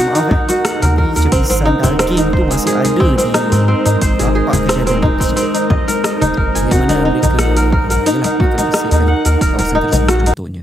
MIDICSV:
0, 0, Header, 1, 5, 480
1, 0, Start_track
1, 0, Tempo, 674157
1, 938, Time_signature, 4, 2, 24, 8
1, 7361, End_track
2, 0, Start_track
2, 0, Title_t, "Ambient pad"
2, 0, Program_c, 0, 92
2, 0, Note_on_c, 0, 63, 80
2, 0, Note_on_c, 0, 70, 75
2, 0, Note_on_c, 0, 78, 88
2, 910, Note_off_c, 0, 78, 0
2, 936, Note_on_c, 0, 56, 75
2, 939, Note_on_c, 0, 72, 87
2, 4749, Note_off_c, 0, 56, 0
2, 4750, Note_off_c, 0, 72, 0
2, 4777, Note_on_c, 0, 78, 88
2, 7361, Note_off_c, 0, 63, 0
2, 7361, Note_off_c, 0, 70, 0
2, 7361, Note_off_c, 0, 78, 0
2, 7361, End_track
3, 0, Start_track
3, 0, Title_t, "Kora"
3, 0, Program_c, 1, 46
3, 0, Note_on_c, 1, 63, 76
3, 0, Note_on_c, 1, 66, 108
3, 0, Note_on_c, 1, 70, 77
3, 105, Note_off_c, 1, 63, 0
3, 108, Note_on_c, 1, 63, 72
3, 217, Note_off_c, 1, 63, 0
3, 220, Note_on_c, 1, 63, 70
3, 344, Note_off_c, 1, 66, 0
3, 347, Note_on_c, 1, 66, 73
3, 459, Note_on_c, 1, 78, 81
3, 534, Note_off_c, 1, 70, 0
3, 584, Note_on_c, 1, 70, 81
3, 695, Note_off_c, 1, 70, 0
3, 698, Note_on_c, 1, 70, 79
3, 822, Note_off_c, 1, 70, 0
3, 825, Note_on_c, 1, 70, 73
3, 938, Note_on_c, 1, 60, 105
3, 1061, Note_off_c, 1, 60, 0
3, 1064, Note_on_c, 1, 60, 74
3, 1146, Note_off_c, 1, 78, 0
3, 1174, Note_off_c, 1, 63, 0
3, 1177, Note_on_c, 1, 63, 104
3, 1302, Note_off_c, 1, 60, 0
3, 1305, Note_on_c, 1, 60, 81
3, 1388, Note_off_c, 1, 66, 0
3, 1415, Note_off_c, 1, 60, 0
3, 1418, Note_on_c, 1, 60, 86
3, 1544, Note_off_c, 1, 63, 0
3, 1547, Note_on_c, 1, 63, 73
3, 1659, Note_on_c, 1, 72, 76
3, 1731, Note_off_c, 1, 70, 0
3, 1786, Note_on_c, 1, 68, 76
3, 1896, Note_off_c, 1, 68, 0
3, 1899, Note_on_c, 1, 68, 88
3, 2021, Note_off_c, 1, 68, 0
3, 2024, Note_on_c, 1, 68, 73
3, 2133, Note_off_c, 1, 60, 0
3, 2135, Note_on_c, 1, 60, 98
3, 2259, Note_off_c, 1, 60, 0
3, 2262, Note_on_c, 1, 60, 81
3, 2374, Note_off_c, 1, 63, 0
3, 2377, Note_on_c, 1, 63, 103
3, 2502, Note_off_c, 1, 60, 0
3, 2504, Note_on_c, 1, 60, 74
3, 2505, Note_off_c, 1, 72, 0
3, 2617, Note_off_c, 1, 60, 0
3, 2620, Note_on_c, 1, 60, 80
3, 2740, Note_off_c, 1, 63, 0
3, 2743, Note_on_c, 1, 63, 77
3, 2859, Note_on_c, 1, 72, 85
3, 2982, Note_off_c, 1, 68, 0
3, 2985, Note_on_c, 1, 68, 77
3, 3095, Note_off_c, 1, 68, 0
3, 3098, Note_on_c, 1, 68, 80
3, 3219, Note_off_c, 1, 68, 0
3, 3222, Note_on_c, 1, 68, 74
3, 3334, Note_off_c, 1, 60, 0
3, 3336, Note_on_c, 1, 60, 105
3, 3461, Note_off_c, 1, 60, 0
3, 3464, Note_on_c, 1, 60, 75
3, 3573, Note_off_c, 1, 63, 0
3, 3576, Note_on_c, 1, 63, 105
3, 3700, Note_off_c, 1, 60, 0
3, 3702, Note_on_c, 1, 60, 76
3, 3705, Note_off_c, 1, 72, 0
3, 3814, Note_off_c, 1, 60, 0
3, 3817, Note_on_c, 1, 60, 91
3, 3941, Note_off_c, 1, 63, 0
3, 3944, Note_on_c, 1, 63, 69
3, 4058, Note_on_c, 1, 75, 97
3, 4184, Note_on_c, 1, 70, 74
3, 4193, Note_off_c, 1, 68, 0
3, 4296, Note_off_c, 1, 75, 0
3, 4299, Note_on_c, 1, 75, 81
3, 4421, Note_off_c, 1, 63, 0
3, 4424, Note_on_c, 1, 63, 94
3, 4534, Note_off_c, 1, 70, 0
3, 4537, Note_on_c, 1, 70, 83
3, 4663, Note_on_c, 1, 80, 93
3, 4778, Note_on_c, 1, 66, 98
3, 4903, Note_off_c, 1, 63, 0
3, 4906, Note_on_c, 1, 63, 82
3, 5017, Note_off_c, 1, 63, 0
3, 5020, Note_on_c, 1, 63, 77
3, 5061, Note_off_c, 1, 75, 0
3, 5098, Note_off_c, 1, 60, 0
3, 5145, Note_off_c, 1, 63, 0
3, 5148, Note_on_c, 1, 63, 73
3, 5261, Note_on_c, 1, 78, 83
3, 5304, Note_off_c, 1, 80, 0
3, 5385, Note_off_c, 1, 70, 0
3, 5387, Note_on_c, 1, 70, 74
3, 5499, Note_off_c, 1, 70, 0
3, 5502, Note_on_c, 1, 70, 84
3, 5624, Note_off_c, 1, 70, 0
3, 5627, Note_on_c, 1, 70, 74
3, 5737, Note_off_c, 1, 63, 0
3, 5740, Note_on_c, 1, 63, 102
3, 5819, Note_off_c, 1, 66, 0
3, 5865, Note_off_c, 1, 63, 0
3, 5868, Note_on_c, 1, 63, 71
3, 5948, Note_off_c, 1, 78, 0
3, 5982, Note_on_c, 1, 66, 94
3, 6105, Note_off_c, 1, 63, 0
3, 6107, Note_on_c, 1, 63, 74
3, 6220, Note_off_c, 1, 63, 0
3, 6222, Note_on_c, 1, 63, 83
3, 6348, Note_off_c, 1, 63, 0
3, 6351, Note_on_c, 1, 63, 75
3, 6463, Note_on_c, 1, 78, 81
3, 6533, Note_off_c, 1, 70, 0
3, 6590, Note_on_c, 1, 70, 72
3, 6701, Note_off_c, 1, 70, 0
3, 6704, Note_on_c, 1, 70, 88
3, 6824, Note_off_c, 1, 70, 0
3, 6826, Note_on_c, 1, 70, 78
3, 6938, Note_off_c, 1, 63, 0
3, 6941, Note_on_c, 1, 63, 99
3, 7023, Note_off_c, 1, 66, 0
3, 7065, Note_off_c, 1, 63, 0
3, 7068, Note_on_c, 1, 63, 79
3, 7150, Note_off_c, 1, 78, 0
3, 7181, Note_on_c, 1, 66, 103
3, 7306, Note_off_c, 1, 63, 0
3, 7309, Note_on_c, 1, 63, 81
3, 7361, Note_off_c, 1, 63, 0
3, 7361, Note_off_c, 1, 66, 0
3, 7361, Note_off_c, 1, 70, 0
3, 7361, End_track
4, 0, Start_track
4, 0, Title_t, "Sub bass"
4, 0, Program_c, 2, 38
4, 587, Note_on_c, 2, 39, 105
4, 744, Note_off_c, 2, 39, 0
4, 829, Note_on_c, 2, 39, 84
4, 904, Note_off_c, 2, 39, 0
4, 941, Note_on_c, 2, 32, 91
4, 1025, Note_off_c, 2, 32, 0
4, 1070, Note_on_c, 2, 32, 93
4, 1226, Note_off_c, 2, 32, 0
4, 1307, Note_on_c, 2, 27, 91
4, 1841, Note_off_c, 2, 27, 0
4, 2505, Note_on_c, 2, 44, 99
4, 2663, Note_off_c, 2, 44, 0
4, 2746, Note_on_c, 2, 44, 85
4, 2822, Note_off_c, 2, 44, 0
4, 2859, Note_on_c, 2, 32, 89
4, 2944, Note_off_c, 2, 32, 0
4, 2984, Note_on_c, 2, 32, 98
4, 3143, Note_off_c, 2, 32, 0
4, 3224, Note_on_c, 2, 27, 87
4, 3759, Note_off_c, 2, 27, 0
4, 4426, Note_on_c, 2, 27, 87
4, 4503, Note_off_c, 2, 27, 0
4, 4541, Note_on_c, 2, 30, 95
4, 4625, Note_off_c, 2, 30, 0
4, 4667, Note_on_c, 2, 30, 96
4, 4743, Note_off_c, 2, 30, 0
4, 4780, Note_on_c, 2, 27, 93
4, 4865, Note_off_c, 2, 27, 0
4, 4906, Note_on_c, 2, 27, 96
4, 5064, Note_off_c, 2, 27, 0
4, 5144, Note_on_c, 2, 34, 85
4, 5680, Note_off_c, 2, 34, 0
4, 6346, Note_on_c, 2, 39, 97
4, 6504, Note_off_c, 2, 39, 0
4, 6587, Note_on_c, 2, 39, 92
4, 6663, Note_off_c, 2, 39, 0
4, 6700, Note_on_c, 2, 27, 97
4, 6785, Note_off_c, 2, 27, 0
4, 6827, Note_on_c, 2, 27, 99
4, 6984, Note_off_c, 2, 27, 0
4, 7067, Note_on_c, 2, 34, 91
4, 7361, Note_off_c, 2, 34, 0
4, 7361, End_track
5, 0, Start_track
5, 0, Title_t, "Drums"
5, 107, Note_on_c, 9, 46, 42
5, 114, Note_on_c, 9, 82, 33
5, 178, Note_off_c, 9, 46, 0
5, 185, Note_off_c, 9, 82, 0
5, 221, Note_on_c, 9, 36, 105
5, 221, Note_on_c, 9, 64, 107
5, 292, Note_off_c, 9, 64, 0
5, 293, Note_off_c, 9, 36, 0
5, 346, Note_on_c, 9, 46, 31
5, 352, Note_on_c, 9, 60, 65
5, 352, Note_on_c, 9, 82, 72
5, 417, Note_off_c, 9, 46, 0
5, 424, Note_off_c, 9, 60, 0
5, 424, Note_off_c, 9, 82, 0
5, 461, Note_on_c, 9, 37, 118
5, 461, Note_on_c, 9, 46, 74
5, 467, Note_on_c, 9, 82, 62
5, 532, Note_off_c, 9, 37, 0
5, 532, Note_off_c, 9, 46, 0
5, 539, Note_off_c, 9, 82, 0
5, 587, Note_on_c, 9, 46, 47
5, 593, Note_on_c, 9, 63, 73
5, 593, Note_on_c, 9, 82, 36
5, 658, Note_off_c, 9, 46, 0
5, 665, Note_off_c, 9, 63, 0
5, 665, Note_off_c, 9, 82, 0
5, 701, Note_on_c, 9, 36, 59
5, 772, Note_off_c, 9, 36, 0
5, 826, Note_on_c, 9, 46, 34
5, 833, Note_on_c, 9, 82, 66
5, 898, Note_off_c, 9, 46, 0
5, 905, Note_off_c, 9, 82, 0
5, 939, Note_on_c, 9, 46, 69
5, 940, Note_on_c, 9, 36, 127
5, 946, Note_on_c, 9, 82, 61
5, 1011, Note_off_c, 9, 36, 0
5, 1011, Note_off_c, 9, 46, 0
5, 1017, Note_off_c, 9, 82, 0
5, 1068, Note_on_c, 9, 46, 44
5, 1070, Note_on_c, 9, 60, 62
5, 1075, Note_on_c, 9, 82, 37
5, 1139, Note_off_c, 9, 46, 0
5, 1141, Note_off_c, 9, 60, 0
5, 1146, Note_off_c, 9, 82, 0
5, 1303, Note_on_c, 9, 60, 71
5, 1307, Note_on_c, 9, 46, 31
5, 1307, Note_on_c, 9, 64, 97
5, 1308, Note_on_c, 9, 63, 67
5, 1314, Note_on_c, 9, 82, 66
5, 1375, Note_off_c, 9, 60, 0
5, 1378, Note_off_c, 9, 64, 0
5, 1379, Note_off_c, 9, 46, 0
5, 1379, Note_off_c, 9, 63, 0
5, 1385, Note_off_c, 9, 82, 0
5, 1418, Note_on_c, 9, 37, 107
5, 1418, Note_on_c, 9, 46, 63
5, 1425, Note_on_c, 9, 82, 60
5, 1489, Note_off_c, 9, 37, 0
5, 1489, Note_off_c, 9, 46, 0
5, 1496, Note_off_c, 9, 82, 0
5, 1546, Note_on_c, 9, 46, 47
5, 1553, Note_on_c, 9, 82, 36
5, 1617, Note_off_c, 9, 46, 0
5, 1624, Note_off_c, 9, 82, 0
5, 1660, Note_on_c, 9, 36, 100
5, 1731, Note_off_c, 9, 36, 0
5, 1785, Note_on_c, 9, 46, 31
5, 1792, Note_on_c, 9, 82, 69
5, 1856, Note_off_c, 9, 46, 0
5, 1863, Note_off_c, 9, 82, 0
5, 1899, Note_on_c, 9, 46, 62
5, 1906, Note_on_c, 9, 82, 56
5, 1970, Note_off_c, 9, 46, 0
5, 1977, Note_off_c, 9, 82, 0
5, 2027, Note_on_c, 9, 46, 44
5, 2029, Note_on_c, 9, 63, 37
5, 2032, Note_on_c, 9, 60, 62
5, 2034, Note_on_c, 9, 82, 33
5, 2098, Note_off_c, 9, 46, 0
5, 2100, Note_off_c, 9, 63, 0
5, 2103, Note_off_c, 9, 60, 0
5, 2105, Note_off_c, 9, 82, 0
5, 2139, Note_on_c, 9, 36, 112
5, 2210, Note_off_c, 9, 36, 0
5, 2265, Note_on_c, 9, 60, 67
5, 2267, Note_on_c, 9, 46, 32
5, 2274, Note_on_c, 9, 82, 72
5, 2336, Note_off_c, 9, 60, 0
5, 2338, Note_off_c, 9, 46, 0
5, 2345, Note_off_c, 9, 82, 0
5, 2380, Note_on_c, 9, 37, 107
5, 2380, Note_on_c, 9, 46, 72
5, 2387, Note_on_c, 9, 82, 65
5, 2452, Note_off_c, 9, 37, 0
5, 2452, Note_off_c, 9, 46, 0
5, 2458, Note_off_c, 9, 82, 0
5, 2506, Note_on_c, 9, 46, 45
5, 2513, Note_on_c, 9, 82, 37
5, 2577, Note_off_c, 9, 46, 0
5, 2584, Note_off_c, 9, 82, 0
5, 2746, Note_on_c, 9, 46, 29
5, 2752, Note_on_c, 9, 82, 71
5, 2817, Note_off_c, 9, 46, 0
5, 2824, Note_off_c, 9, 82, 0
5, 2858, Note_on_c, 9, 46, 70
5, 2859, Note_on_c, 9, 36, 123
5, 2865, Note_on_c, 9, 82, 63
5, 2930, Note_off_c, 9, 36, 0
5, 2930, Note_off_c, 9, 46, 0
5, 2937, Note_off_c, 9, 82, 0
5, 2986, Note_on_c, 9, 46, 42
5, 2989, Note_on_c, 9, 60, 64
5, 2993, Note_on_c, 9, 82, 36
5, 3057, Note_off_c, 9, 46, 0
5, 3060, Note_off_c, 9, 60, 0
5, 3064, Note_off_c, 9, 82, 0
5, 3225, Note_on_c, 9, 63, 66
5, 3226, Note_on_c, 9, 46, 31
5, 3226, Note_on_c, 9, 64, 88
5, 3230, Note_on_c, 9, 60, 58
5, 3233, Note_on_c, 9, 82, 68
5, 3296, Note_off_c, 9, 63, 0
5, 3297, Note_off_c, 9, 64, 0
5, 3298, Note_off_c, 9, 46, 0
5, 3301, Note_off_c, 9, 60, 0
5, 3305, Note_off_c, 9, 82, 0
5, 3341, Note_on_c, 9, 37, 101
5, 3341, Note_on_c, 9, 46, 71
5, 3348, Note_on_c, 9, 82, 59
5, 3412, Note_off_c, 9, 37, 0
5, 3412, Note_off_c, 9, 46, 0
5, 3419, Note_off_c, 9, 82, 0
5, 3467, Note_on_c, 9, 46, 43
5, 3474, Note_on_c, 9, 82, 36
5, 3538, Note_off_c, 9, 46, 0
5, 3545, Note_off_c, 9, 82, 0
5, 3579, Note_on_c, 9, 36, 102
5, 3581, Note_on_c, 9, 64, 93
5, 3583, Note_on_c, 9, 60, 35
5, 3650, Note_off_c, 9, 36, 0
5, 3652, Note_off_c, 9, 64, 0
5, 3655, Note_off_c, 9, 60, 0
5, 3705, Note_on_c, 9, 36, 62
5, 3709, Note_on_c, 9, 46, 31
5, 3716, Note_on_c, 9, 82, 73
5, 3777, Note_off_c, 9, 36, 0
5, 3780, Note_off_c, 9, 46, 0
5, 3787, Note_off_c, 9, 82, 0
5, 3822, Note_on_c, 9, 46, 64
5, 3829, Note_on_c, 9, 82, 56
5, 3893, Note_off_c, 9, 46, 0
5, 3900, Note_off_c, 9, 82, 0
5, 3949, Note_on_c, 9, 46, 42
5, 3956, Note_on_c, 9, 82, 33
5, 4020, Note_off_c, 9, 46, 0
5, 4027, Note_off_c, 9, 82, 0
5, 4059, Note_on_c, 9, 36, 111
5, 4061, Note_on_c, 9, 64, 107
5, 4130, Note_off_c, 9, 36, 0
5, 4133, Note_off_c, 9, 64, 0
5, 4188, Note_on_c, 9, 60, 68
5, 4189, Note_on_c, 9, 46, 29
5, 4195, Note_on_c, 9, 82, 71
5, 4259, Note_off_c, 9, 60, 0
5, 4260, Note_off_c, 9, 46, 0
5, 4267, Note_off_c, 9, 82, 0
5, 4302, Note_on_c, 9, 37, 111
5, 4302, Note_on_c, 9, 46, 65
5, 4309, Note_on_c, 9, 82, 63
5, 4374, Note_off_c, 9, 37, 0
5, 4374, Note_off_c, 9, 46, 0
5, 4381, Note_off_c, 9, 82, 0
5, 4423, Note_on_c, 9, 63, 72
5, 4429, Note_on_c, 9, 46, 44
5, 4436, Note_on_c, 9, 82, 35
5, 4495, Note_off_c, 9, 63, 0
5, 4500, Note_off_c, 9, 46, 0
5, 4507, Note_off_c, 9, 82, 0
5, 4539, Note_on_c, 9, 36, 59
5, 4610, Note_off_c, 9, 36, 0
5, 4666, Note_on_c, 9, 60, 38
5, 4667, Note_on_c, 9, 46, 30
5, 4674, Note_on_c, 9, 82, 76
5, 4737, Note_off_c, 9, 60, 0
5, 4738, Note_off_c, 9, 46, 0
5, 4745, Note_off_c, 9, 82, 0
5, 4779, Note_on_c, 9, 36, 118
5, 4780, Note_on_c, 9, 46, 67
5, 4787, Note_on_c, 9, 82, 58
5, 4850, Note_off_c, 9, 36, 0
5, 4851, Note_off_c, 9, 46, 0
5, 4858, Note_off_c, 9, 82, 0
5, 4907, Note_on_c, 9, 46, 45
5, 4907, Note_on_c, 9, 60, 66
5, 4913, Note_on_c, 9, 82, 34
5, 4978, Note_off_c, 9, 46, 0
5, 4978, Note_off_c, 9, 60, 0
5, 4985, Note_off_c, 9, 82, 0
5, 5142, Note_on_c, 9, 63, 64
5, 5147, Note_on_c, 9, 46, 29
5, 5149, Note_on_c, 9, 60, 58
5, 5153, Note_on_c, 9, 64, 80
5, 5154, Note_on_c, 9, 82, 65
5, 5213, Note_off_c, 9, 63, 0
5, 5218, Note_off_c, 9, 46, 0
5, 5220, Note_off_c, 9, 60, 0
5, 5224, Note_off_c, 9, 64, 0
5, 5225, Note_off_c, 9, 82, 0
5, 5259, Note_on_c, 9, 37, 99
5, 5259, Note_on_c, 9, 46, 65
5, 5266, Note_on_c, 9, 82, 59
5, 5330, Note_off_c, 9, 37, 0
5, 5330, Note_off_c, 9, 46, 0
5, 5337, Note_off_c, 9, 82, 0
5, 5387, Note_on_c, 9, 46, 45
5, 5393, Note_on_c, 9, 82, 33
5, 5458, Note_off_c, 9, 46, 0
5, 5465, Note_off_c, 9, 82, 0
5, 5500, Note_on_c, 9, 36, 108
5, 5571, Note_off_c, 9, 36, 0
5, 5626, Note_on_c, 9, 46, 30
5, 5633, Note_on_c, 9, 82, 72
5, 5697, Note_off_c, 9, 46, 0
5, 5704, Note_off_c, 9, 82, 0
5, 5740, Note_on_c, 9, 46, 63
5, 5747, Note_on_c, 9, 82, 58
5, 5812, Note_off_c, 9, 46, 0
5, 5819, Note_off_c, 9, 82, 0
5, 5868, Note_on_c, 9, 46, 44
5, 5869, Note_on_c, 9, 60, 62
5, 5869, Note_on_c, 9, 63, 33
5, 5875, Note_on_c, 9, 82, 32
5, 5939, Note_off_c, 9, 46, 0
5, 5940, Note_off_c, 9, 63, 0
5, 5941, Note_off_c, 9, 60, 0
5, 5946, Note_off_c, 9, 82, 0
5, 5980, Note_on_c, 9, 36, 102
5, 6051, Note_off_c, 9, 36, 0
5, 6108, Note_on_c, 9, 46, 30
5, 6111, Note_on_c, 9, 60, 63
5, 6115, Note_on_c, 9, 82, 64
5, 6179, Note_off_c, 9, 46, 0
5, 6182, Note_off_c, 9, 60, 0
5, 6186, Note_off_c, 9, 82, 0
5, 6221, Note_on_c, 9, 37, 107
5, 6221, Note_on_c, 9, 46, 71
5, 6228, Note_on_c, 9, 82, 61
5, 6292, Note_off_c, 9, 37, 0
5, 6292, Note_off_c, 9, 46, 0
5, 6299, Note_off_c, 9, 82, 0
5, 6346, Note_on_c, 9, 46, 41
5, 6353, Note_on_c, 9, 82, 34
5, 6418, Note_off_c, 9, 46, 0
5, 6424, Note_off_c, 9, 82, 0
5, 6586, Note_on_c, 9, 46, 32
5, 6593, Note_on_c, 9, 82, 73
5, 6657, Note_off_c, 9, 46, 0
5, 6664, Note_off_c, 9, 82, 0
5, 6700, Note_on_c, 9, 36, 127
5, 6701, Note_on_c, 9, 46, 69
5, 6708, Note_on_c, 9, 82, 55
5, 6771, Note_off_c, 9, 36, 0
5, 6773, Note_off_c, 9, 46, 0
5, 6780, Note_off_c, 9, 82, 0
5, 6825, Note_on_c, 9, 60, 64
5, 6826, Note_on_c, 9, 46, 46
5, 6833, Note_on_c, 9, 82, 34
5, 6896, Note_off_c, 9, 60, 0
5, 6897, Note_off_c, 9, 46, 0
5, 6904, Note_off_c, 9, 82, 0
5, 7067, Note_on_c, 9, 46, 30
5, 7067, Note_on_c, 9, 60, 72
5, 7070, Note_on_c, 9, 63, 65
5, 7073, Note_on_c, 9, 82, 61
5, 7138, Note_off_c, 9, 46, 0
5, 7138, Note_off_c, 9, 60, 0
5, 7141, Note_off_c, 9, 63, 0
5, 7145, Note_off_c, 9, 82, 0
5, 7180, Note_on_c, 9, 37, 103
5, 7180, Note_on_c, 9, 46, 69
5, 7187, Note_on_c, 9, 82, 56
5, 7251, Note_off_c, 9, 37, 0
5, 7251, Note_off_c, 9, 46, 0
5, 7258, Note_off_c, 9, 82, 0
5, 7307, Note_on_c, 9, 46, 46
5, 7314, Note_on_c, 9, 82, 34
5, 7361, Note_off_c, 9, 46, 0
5, 7361, Note_off_c, 9, 82, 0
5, 7361, End_track
0, 0, End_of_file